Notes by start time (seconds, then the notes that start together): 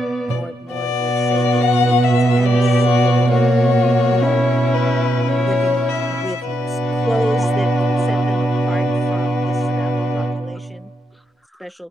Already playing: B3 D5
0.29 B2 D5
0.73 B2 B3 F#4 D5
1.61 F#5
2.04 E5
2.45 G4 D5
2.86 F#4
3.29 A#3 F#4 C#5
3.74 A#3
4.21 C#4 E4
4.74 B4
5.28 C#4 E4 C#5
5.89 E5
6.47 B2 D4 F#4 B4